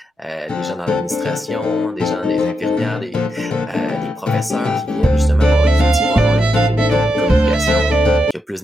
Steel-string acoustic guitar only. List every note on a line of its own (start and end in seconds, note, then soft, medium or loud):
0.48 0.70 D3 soft
0.48 0.70 F3 soft
0.48 0.70 C4 soft
0.48 0.70 D4 soft
0.48 0.71 A4 soft
0.87 0.98 D3 medium
0.87 0.98 F3 medium
0.87 0.98 C4 medium
0.87 0.98 D4 medium
0.87 0.99 A4 medium
1.10 1.24 C4 soft
1.10 1.24 D4 soft
1.10 1.24 A4 soft
1.24 1.36 D3 medium
1.24 1.36 F3 medium
1.24 1.36 C4 medium
1.24 1.36 D4 medium
1.24 1.36 A4 medium
1.48 1.62 C4 soft
1.48 1.63 D4 soft
1.48 1.62 A4 soft
1.62 1.84 F3 soft
1.62 1.84 C4 soft
1.62 1.84 D#4 medium
1.62 1.84 A4 medium
2.00 2.11 F3 medium
2.00 2.12 C4 medium
2.00 2.12 D#4 medium
2.00 2.12 A4 medium
2.23 2.37 C4 soft
2.23 2.38 D#4 soft
2.23 2.37 A4 soft
2.38 2.49 F3 medium
2.38 2.49 C4 medium
2.38 2.50 D#4 medium
2.38 2.50 A4 medium
2.62 2.77 C4 soft
2.62 2.76 D#4 soft
2.62 2.76 A4 soft
2.76 2.97 A#2 soft
2.76 2.97 D3 soft
2.76 2.98 F3 medium
2.76 2.98 A#3 medium
2.76 2.98 D4 medium
2.76 2.98 A4 medium
3.14 3.25 A#2 medium
3.14 3.25 D3 medium
3.14 3.25 F3 medium
3.14 3.25 A#3 medium
3.14 3.25 D4 medium
3.14 3.26 A4 medium
3.37 3.50 F3 soft
3.37 3.50 A#3 soft
3.37 3.50 D4 soft
3.37 3.50 A4 soft
3.50 3.62 A#2 medium
3.50 3.62 D3 medium
3.50 3.63 F3 medium
3.50 3.63 A#3 medium
3.50 3.63 D4 medium
3.50 3.63 A4 medium
3.74 3.89 F3 soft
3.74 3.89 A#3 soft
3.74 3.89 D4 soft
3.74 3.88 A4 soft
3.88 4.10 A2 medium
3.88 4.10 C#3 medium
3.88 4.10 E3 medium
3.88 4.11 A3 medium
3.88 4.10 C#4 soft
3.88 4.11 G4 medium
4.26 4.38 A2 medium
4.26 4.38 C#3 medium
4.26 4.38 E3 medium
4.26 4.38 A3 medium
4.26 4.38 C#4 medium
4.26 4.38 G4 medium
4.50 4.64 E3 soft
4.50 4.64 A3 soft
4.50 4.64 C#4 soft
4.50 4.64 G4 soft
4.64 4.76 A2 medium
4.64 4.76 C#3 medium
4.64 4.76 E3 medium
4.64 4.76 A3 medium
4.64 4.76 C#4 medium
4.64 4.76 G4 medium
4.88 5.03 E3 soft
4.88 5.03 A3 soft
4.88 5.02 C#4 soft
4.88 5.02 G4 soft
5.03 5.24 D3 medium
5.03 5.24 F3 medium
5.03 5.24 C4 medium
5.03 5.24 D4 medium
5.03 5.25 A4 medium
5.40 5.52 D3 medium
5.40 5.52 F3 medium
5.40 5.52 C4 medium
5.40 5.52 D4 medium
5.40 5.52 A4 medium
5.64 5.78 C4 soft
5.64 5.78 D4 soft
5.64 5.78 A4 soft
5.79 5.90 D3 medium
5.79 5.90 F3 medium
5.79 5.90 C4 medium
5.79 5.90 D4 medium
5.79 5.90 A4 medium
6.02 6.15 C4 soft
6.02 6.15 D4 soft
6.02 6.15 A4 medium
6.16 6.37 D3 medium
6.16 6.37 F3 medium
6.16 6.37 C4 medium
6.16 6.38 D4 medium
6.16 6.37 A4 medium
6.53 6.65 D3 medium
6.53 6.65 F3 medium
6.53 6.65 C4 medium
6.53 6.65 D4 loud
6.53 6.65 A4 loud
6.77 6.91 C4 soft
6.77 6.90 D4 soft
6.77 6.91 A4 soft
6.91 7.02 D3 medium
6.91 7.03 F3 medium
6.91 7.03 C4 medium
6.91 7.03 D4 medium
6.91 7.03 A4 medium
7.15 7.29 C4 soft
7.15 7.29 D4 soft
7.15 7.29 A4 medium
7.30 7.51 D3 medium
7.30 7.51 F3 medium
7.30 7.51 C4 medium
7.30 7.51 D4 medium
7.30 7.51 A4 medium
7.67 7.78 D3 medium
7.67 7.78 F3 medium
7.67 7.78 C4 medium
7.67 7.79 D4 medium
7.67 7.79 A4 medium
7.90 8.04 C4 soft
7.90 8.05 D4 soft
7.90 8.04 A4 medium
8.05 8.16 D3 medium
8.05 8.16 F3 medium
8.05 8.16 C4 medium
8.05 8.17 D4 medium
8.05 8.17 A4 medium
8.28 8.31 A4 medium